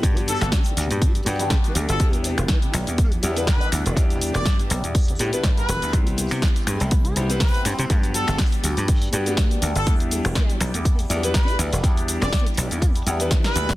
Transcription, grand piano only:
X:1
M:4/4
L:1/16
Q:"Swing 16ths" 1/4=122
K:Em
V:1 name="Grand piano"
[G,B,DFG]8- [G,B,DFG]2 [G,B,DFG] [G,B,DFG]4- [G,B,DFG] | [G,B,DEG]8- [G,B,DEG]2 [G,B,DEG] [G,B,DEB]4- [G,B,DEB] | [G,B,DEG]8- [G,B,DEG]2 [G,B,DEG] [G,B,DEB]4- [G,B,DEB] | [G,B,CEG]8- [G,B,CEG]2 [G,B,CEG] [G,B,CEB]4- [G,B,CEB] |
[G,B,DFG]8- [G,B,DFG]2 [G,B,DFG] [G,B,DFG]4- [G,B,DFG] | [G,B,DEG]8- [G,B,DEG]2 [G,B,DEG] [G,B,DEB]4- [G,B,DEB] | [G,B,DEG]8- [G,B,DEG]2 [G,B,DEG] [G,B,DEB]4- [G,B,DEB] |]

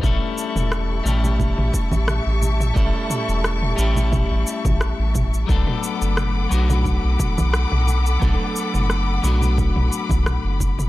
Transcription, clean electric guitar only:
X:1
M:4/4
L:1/8
Q:"Swing 16ths" 1/4=88
K:Amix
V:1 name="Clean electric guitar"
[G,A,CEA]3 [G,A,CEG]4- [G,A,CEG] | [G,A,CEA]3 [G,A,CEG]4- [G,A,CEG] | [F,A,B,DA]3 [F,A,B,DF]4- [F,A,B,DF] | [F,A,B,DA]3 [F,A,B,DF]4- [F,A,B,DF] |]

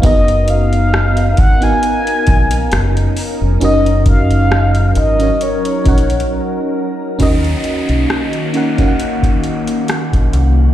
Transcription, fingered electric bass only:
X:1
M:4/4
L:1/16
Q:"Swing 16ths" 1/4=67
K:D#m
V:1 name="Fingered electric bass" clef=bass
F,,,6 G,,,2 z2 A,,,2 F,,,2 z E,,, | F,,,6 G,,,2 z2 A,,,2 z4 | D,,2 z B,,, z8 z A,,, ^B,,,2 |]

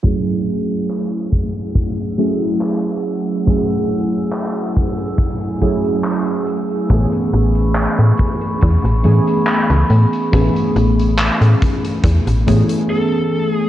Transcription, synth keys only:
X:1
M:4/4
L:1/8
Q:1/4=70
K:F#m
V:1 name="Synth keys"
[F,A,CEG]4- [F,A,CEG] [F,A,CEG] z2 | [F,A,CEG]4- [F,A,CEG] [F,A,CEG] z2 | [E,A,B,CG]4- [E,A,B,CG] [E,A,B,CG] z2 | [E,A,B,CG]4- [E,A,B,CG] [E,A,B,CG] z2 |]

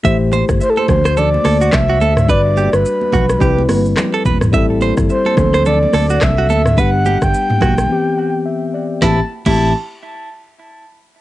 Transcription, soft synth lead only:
X:1
M:4/4
L:1/16
Q:"Swing 16ths" 1/4=107
K:Ador
V:1 name="Soft synth lead"
z4 c/2 A/2 c3 d4 e4 | d3 B8 z4 z | z4 c4 d4 e4 | f3 g8 z4 z |
a z2 a2 z8 z3 |]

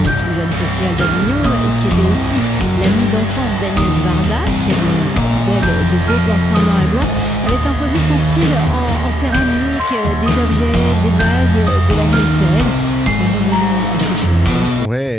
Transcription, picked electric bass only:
X:1
M:4/4
L:1/16
Q:1/4=64
K:Eb
V:1 name="Picked electric bass" clef=bass
C,,,2 C,,,3 C,,, B,,,2 F,,, C,,, B,,, ^F,,, G,,,4 | E,,,2 E,,, C,,,3 B,,,2 F,,,4- F,,, E,,, A,,,2 | E,,,2 E,,,3 E,,, E,,,2 E,,,2 z E,,, E,,, E,,, F,,,2 | F,,,2 F,,, E,,,3 C,,2 A,,,4- A,,, F,,, =B,,,2 |]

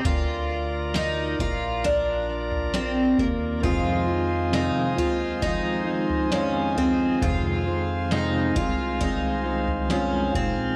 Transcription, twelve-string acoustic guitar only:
X:1
M:4/4
L:1/8
Q:1/4=67
K:Fm
V:1 name="Twelve-string acoustic guitar"
F2 E F =D2 C B, | F2 E F E2 D C | F2 E F E2 D C |]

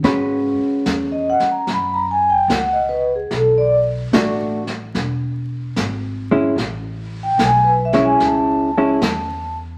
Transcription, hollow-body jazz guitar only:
X:1
M:4/4
L:1/8
Q:"Swing" 1/4=74
K:G#m
V:1 name="Hollow-body jazz guitar"
[G,CFB]4- [G,CFB] z3 | z2 [=A,=DF] z4 [G,CE] | z3 [G,CE]2 [G,CE] z2 |]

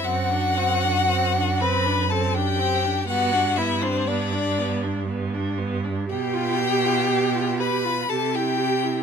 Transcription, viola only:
X:1
M:3/4
L:1/16
Q:1/4=60
K:G
V:1 name="Viola"
C D C D C D C D C D C D | B, D B, D B, D B, D B, D B, D | [K:Gmix] G F G F G F G F G E G E |]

